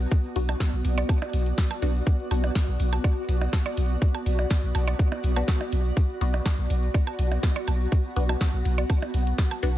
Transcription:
Already playing: ambient pad B3 F#4 D5, synth texture F#4
0.11 kick, tambourine
0.24 tambourine
0.36 sub bass B1, synth stab B3 D4 F#4, closed hi-hat, tambourine
0.49 tambourine, percussion blips
0.60 kick, snare, tambourine
0.73 sub bass B1, tambourine
0.85 sub bass B1, closed hi-hat, tambourine
0.98 tambourine, percussion blips
1.09 kick, tambourine, percussion blips
1.22 tambourine, percussion blips
1.33 sub bass B1, closed hi-hat, tambourine
1.46 closed hi-hat, tambourine
1.58 kick, snare, tambourine
1.71 tambourine, percussion blips
1.82 sub bass B1, synth stab B3 D4 F#4, closed hi-hat, tambourine
1.95 tambourine
2.07 kick, tambourine
2.20 tambourine
2.31 sub bass B1, synth stab B3 D4 F#4, closed hi-hat, tambourine, percussion blips
2.44 tambourine, percussion blips
2.55 kick, snare, tambourine
2.68 sub bass B1, tambourine
2.79 sub bass B1, closed hi-hat, tambourine
2.93 tambourine, percussion blips
3.04 kick, tambourine, percussion blips
3.17 tambourine
3.29 sub bass B1, closed hi-hat, tambourine
3.41 closed hi-hat, tambourine, percussion blips
3.53 kick, snare, tambourine, percussion blips
3.66 tambourine, percussion blips
3.77 sub bass B1, closed hi-hat, tambourine
3.90 tambourine
4.02 kick, tambourine
4.15 tambourine, percussion blips
4.26 sub bass B1, closed hi-hat, tambourine
4.39 tambourine, percussion blips
4.50 kick, snare, tambourine
4.63 sub bass B1, tambourine
4.75 sub bass B1, closed hi-hat, tambourine, percussion blips
4.88 tambourine, percussion blips
4.99 kick, tambourine
5.12 tambourine, percussion blips
5.23 sub bass B1, closed hi-hat, tambourine
5.36 synth stab B3 D4 F#4, closed hi-hat, tambourine, percussion blips
5.48 kick, snare, tambourine
5.60 tambourine, percussion blips
5.72 sub bass B1, closed hi-hat, tambourine
5.85 tambourine
5.96 kick, tambourine
6.10 tambourine
6.21 sub bass B1, synth stab B3 D4 F#4, closed hi-hat, tambourine
6.34 tambourine, percussion blips
6.45 kick, snare, tambourine, percussion blips
6.58 sub bass B1, tambourine
6.70 sub bass B1, closed hi-hat, tambourine
6.83 tambourine
6.94 kick, tambourine, percussion blips
7.00 ambient pad F#5
7.07 tambourine, percussion blips
7.19 sub bass B1, closed hi-hat, tambourine
7.32 closed hi-hat, tambourine, percussion blips
7.43 kick, snare, tambourine
7.56 tambourine, percussion blips
7.67 sub bass B1, closed hi-hat, tambourine, percussion blips
7.81 tambourine
7.92 kick, tambourine
8.04 tambourine
8.16 sub bass B1, synth stab B3 D4 F#4, closed hi-hat, tambourine
8.29 tambourine, percussion blips
8.40 kick, snare, tambourine
8.54 sub bass B1, tambourine
8.65 sub bass B1, closed hi-hat, tambourine
8.78 tambourine, percussion blips
8.90 kick, tambourine, percussion blips
9.02 tambourine, percussion blips
9.14 sub bass B1, closed hi-hat, tambourine
9.26 closed hi-hat, tambourine
9.38 kick, snare, tambourine
9.50 tambourine, percussion blips
9.63 sub bass B1, synth stab B3 D4 F#4, closed hi-hat, tambourine

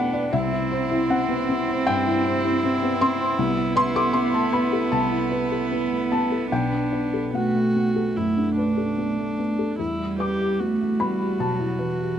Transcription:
Already playing: felt piano B2 A3 B3 E4 B4 D5 F#5 G5 A5, cello B3, viola D4
0.13 felt piano D5
0.33 felt piano C2 E5, cello C4, viola E4
0.52 felt piano E4
0.72 felt piano C5
0.91 felt piano E4
1.10 felt piano C4 F#5
1.29 felt piano B3
1.49 felt piano C4
1.68 felt piano C5
1.87 felt piano G2 G5
2.07 felt piano E4
2.26 felt piano C5
2.45 felt piano E4
2.64 felt piano C4
2.83 felt piano B3
3.01 felt piano C4 C6
3.20 felt piano C5
3.38 felt piano C2, cello B3
3.57 felt piano E4
3.76 felt piano B4 C6
3.96 felt piano A4 D6
4.13 felt piano B3 C6
4.34 felt piano A3 A5
4.53 felt piano B3 B5
4.73 felt piano A4
4.92 felt piano C2 A5
5.12 felt piano E4
5.32 felt piano B4
5.52 felt piano A4
5.72 felt piano B3
5.91 felt piano A3
6.12 felt piano B3 A5
6.32 felt piano A4
6.51 felt piano B1 G5, viola D4
6.72 felt piano D4
6.93 felt piano B4
7.14 felt piano A4
7.34 cello A3, felt piano B3 F#5, viola F#4
7.54 felt piano A3
7.75 felt piano B3
7.96 felt piano A4
8.17 felt piano F#2, viola E4
8.37 felt piano D4
8.58 viola D4, felt piano B4
8.77 felt piano A4
8.98 felt piano B3
9.19 felt piano A3
9.38 felt piano B3
9.59 felt piano A4
9.79 felt piano E2, cello G3, viola E4
9.99 felt piano E4
10.19 viola G4, felt piano B4 D6
10.40 felt piano G4
10.60 cello A3, felt piano B3, viola F#4
10.81 felt piano A3
11.00 cello G3, felt piano B3 B5
11.20 felt piano G4
11.39 felt piano B2 A5, cello F#3
11.59 felt piano E4
11.79 cello E3, felt piano B4
11.99 felt piano G4

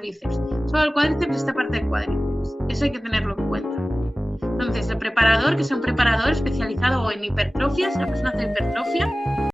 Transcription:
0.24 analog synth bass A#1, tine electric piano C#4 F4 G#4 C5
0.51 analog synth bass A#1
1.03 analog synth bass C#2, tine electric piano D#4 F4 G#4 A#4
1.29 analog synth bass C#3
1.55 tine electric piano D#4 F4 G#4 C#5
1.69 analog synth bass D#2
1.82 analog synth bass C#2
2.07 analog synth bass F#1, tine electric piano C#4 F4 G#4 A#4
2.60 analog synth bass F#1
3.12 analog synth bass F#1
3.38 analog synth bass G#1, tine electric piano C#4 D#4 F#4 A#4
3.64 tine electric piano C#4 D#4 F#4 A4
3.71 tine electric piano A#4
3.78 analog synth bass F#2
3.90 analog synth bass A#1
4.16 analog synth bass G#1
4.42 analog synth bass A#1, tine electric piano C#4 F4 G#4 C5
4.68 analog synth bass A#1
5.20 analog synth bass C#2, tine electric piano D#4 F4 G#4 A#4
5.47 analog synth bass C#3
5.73 tine electric piano D#4 F4 G#4 A#4
5.86 analog synth bass D#2
5.99 analog synth bass C#2
6.25 analog synth bass F#1, tine electric piano C#4 F4 G#4 A4
6.32 tine electric piano A#4
6.77 analog synth bass F#1
7.29 analog synth bass F#1
7.55 analog synth bass G#1, tine electric piano C#4 D#4 F#4 A#4
7.81 tine electric piano C#4 D#4 F#4 A#4, recorder F5
7.95 analog synth bass F#2
8.07 analog synth bass A#1, recorder D#5
8.33 analog synth bass G#1
8.59 analog synth bass A#1, tine electric piano C#4 F4 G#4 C5, recorder F5
8.86 tine electric piano C#4 F4 G#4 A#4
8.99 analog synth bass D#2
9.05 recorder A#5
9.12 recorder G#5
9.26 analog synth bass C#2
9.38 analog synth bass C#2, tine electric piano D#4 F4 G#4 A#4

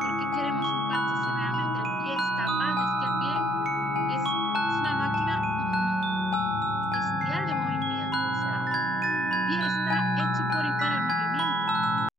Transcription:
Already playing: ambient pad C#3 G#3 E4, glockenspiel G#5 C#6
0.01 glockenspiel C#7
0.33 glockenspiel G#5
0.62 glockenspiel C#6 G#7
0.93 ambient pad B2 F#3 D#4, glockenspiel B5 F#6
1.23 glockenspiel F#6
1.54 glockenspiel B5
1.85 glockenspiel D#7
2.16 glockenspiel B5 F#6
2.47 glockenspiel D#6 B7
2.77 ambient pad C#3 G#3 E4, glockenspiel G#5 E6
3.07 glockenspiel E6
3.36 glockenspiel G#5
3.66 glockenspiel C#7
3.96 glockenspiel G#5
4.26 glockenspiel C#6 G#7
4.55 ambient pad D#2 A2 F#3, glockenspiel A5 F#6
4.84 glockenspiel F#6
5.14 glockenspiel A5
5.43 glockenspiel D#7
5.73 glockenspiel A5 F#6
6.03 glockenspiel A7
6.33 ambient pad G#2 C#3 E3, glockenspiel G#5 E6
6.62 glockenspiel E6
6.92 ambient pad D#3 C4, glockenspiel G#5 G#6
7.21 glockenspiel C7
7.52 glockenspiel G#5
7.82 glockenspiel G#7
8.12 ambient pad B2 F#3 D#4, glockenspiel B5 F#6
8.42 glockenspiel F#6
8.67 glockenspiel A6
8.71 glockenspiel B5 G#6
9.02 glockenspiel A6 D#7
9.31 glockenspiel B5 G#6
9.61 glockenspiel F#6 B7
9.90 ambient pad E3 G#3, glockenspiel G#5 G#6
10.20 glockenspiel E6
10.50 glockenspiel G#5 F#6
10.79 glockenspiel E6 B6
11.09 glockenspiel G#5 G#6
11.39 glockenspiel B5 G#7
11.68 ambient pad A2 C#4, glockenspiel A5 E6
11.75 glockenspiel F#6
11.83 glockenspiel E6
11.98 glockenspiel E6

